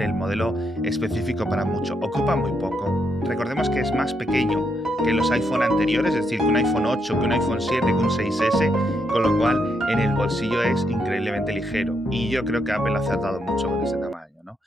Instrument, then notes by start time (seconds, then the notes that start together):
grand piano
0.03 F#1 F#2 F#5
0.39 F2 F3
0.76 D#2 D#3
1.10 F2 F3
1.45 F#1 F#2 F#4 F#5
1.65 G#4 G#5
1.81 F#3 A#3 C#4
2.01 A#4 A#5
2.15 C#2 C#3 G#4 G#5
2.36 A#4 A#5
2.50 F3 B3 D4
2.71 B4 B5
2.86 F#1 F#2 A#4 A#5
3.22 F#3 A#3 C#4 G#4 G#5
3.57 C#2 C#3 F#4 F#5
3.82 F5
3.92 F#3 A#3 C#4 F#4 F#5
4.28 G#1 G#2 G#4 G#5
4.49 A#4 A#5
4.64 B3
4.85 B4 B5
4.98 D#2 D#3 A#4 A#5
5.20 B4 B5
5.34 G3 C#4 D#4
5.55 C#5 C#6
5.70 G#1 G#2 B4 B5
6.04 G#3 B3 D#4 A#4 A#5
6.40 D#2 D#3 G#4 G#5
6.64 F#5
6.76 G#3 B3 D#4 G#4 G#5
7.12 F1 F2 G#4 G#5
7.32 A#4 A#5
7.47 G#3 C#4 F4
7.68 C5 C6
7.82 F#1 F#2 A#4 A#5
8.03 C5 C6
8.18 F#3 A#3 D#4
8.39 C#5 C#6
8.53 G1 G2 A#4 A#5
8.74 C5 C6
8.88 E3 A#3 C#4
9.09 C#5 C#6
9.24 G#1 G#2 C5 C6
9.46 D#5 D#6
9.60 F3 A#3 C4
9.81 F5 F6
9.93 C#2 C#3 G#4 G#5
10.16 A#4 A#5
10.31 F3 C#4
10.51 C5 C6
10.64 F#1 F#2 A#4 A#5
10.93 G#5
11.00 F#3 A#3 C#4 F#4 F#5
11.29 F5
11.36 G#1 G#2 D#4 D#5
11.71 A#1 A#2
12.05 C2 C3
12.41 D#2 D#3
12.77 C#2 C#3 C#5 G#5 C#6
13.06 A#4 F5 A#5
13.12 F3 G#3 C#4
13.41 G#5
13.47 C#2 C#3 A#4 A#5
13.68 G#4 G#5
13.82 G#3 B3 C#4 F4 C#5 F5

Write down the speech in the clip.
el modelo específico para mucho. Ocupa muy poco. Recordemos que es más pequeño que los iPhone anteriores, es decir, que un iPhone 8, que un iPhone 7, que un 6S, con lo cual en el bolsillo es increíblemente ligero. Y yo creo que Apple ha acertado mucho con este tamaño, ¿no?